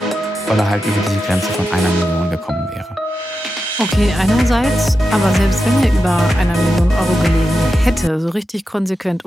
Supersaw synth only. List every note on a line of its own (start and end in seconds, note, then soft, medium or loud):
0.11 0.26 G#3 medium
0.11 0.26 D#4 medium
0.11 0.26 E4 medium
0.11 0.26 B4 medium
0.11 0.26 D#5 loud
0.47 0.71 G#3 medium
0.47 0.71 D#4 medium
0.47 0.71 E4 medium
0.47 0.71 B4 medium
0.47 0.71 D#5 medium
0.83 1.05 G#3 medium
0.83 1.05 D#4 medium
0.83 1.05 E4 medium
0.83 1.05 B4 medium
0.83 1.05 D#5 medium
1.07 1.21 G#3 medium
1.07 1.21 D#4 medium
1.07 1.21 E4 medium
1.07 1.21 B4 medium
1.07 1.21 D#5 medium
1.42 1.66 G#3 medium
1.42 1.66 D#4 medium
1.42 1.66 E4 medium
1.42 1.66 B4 medium
1.42 1.66 D#5 medium
1.78 2.00 G#3 medium
1.78 2.00 D#4 medium
1.78 2.00 E4 medium
1.78 2.00 B4 medium
1.78 2.00 D#5 medium
3.92 4.07 G#3 medium
3.92 4.07 B3 medium
3.92 4.07 D#4 medium
3.92 4.07 B4 medium
3.92 4.07 D#5 loud
4.28 4.52 G#3 medium
4.28 4.52 B3 medium
4.28 4.52 D#4 medium
4.28 4.52 B4 medium
4.28 4.52 D#5 medium
4.64 4.87 G#3 medium
4.64 4.87 B3 medium
4.64 4.87 D#4 medium
4.64 4.87 B4 medium
4.64 4.87 D#5 medium
5.00 5.32 G#3 medium
5.00 5.32 B3 medium
5.00 5.32 D#4 medium
5.00 5.32 B4 medium
5.00 5.32 D#5 loud
5.35 5.80 G#3 loud
5.83 5.98 G#3 loud
5.83 5.98 B3 medium
5.83 5.98 D#4 medium
5.83 5.98 B4 medium
5.83 5.98 D#5 loud
6.19 6.42 G#3 medium
6.19 6.42 B3 medium
6.19 6.42 D#4 medium
6.19 6.42 B4 medium
6.19 6.42 D#5 medium
6.54 6.78 G#3 medium
6.54 6.78 B3 medium
6.54 6.78 D#4 medium
6.54 6.78 B4 medium
6.54 6.78 D#5 medium
6.90 7.23 G#3 medium
6.90 7.23 B3 medium
6.90 7.23 D#4 medium
6.90 7.23 B4 medium
6.90 7.23 D#5 loud
7.26 7.70 G#3 loud
7.26 7.70 B3 medium
7.26 7.70 B4 medium
7.73 7.88 G#3 medium
7.73 7.88 D#4 medium
7.73 7.88 E4 medium
7.73 7.88 B4 medium
7.73 7.88 D#5 loud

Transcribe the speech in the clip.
weil er halt über diese Grenze von einer Million gekommen wäre. Okay, einerseits, aber selbst wenn er über einer Million Euro gelegen hätte, so richtig konsequent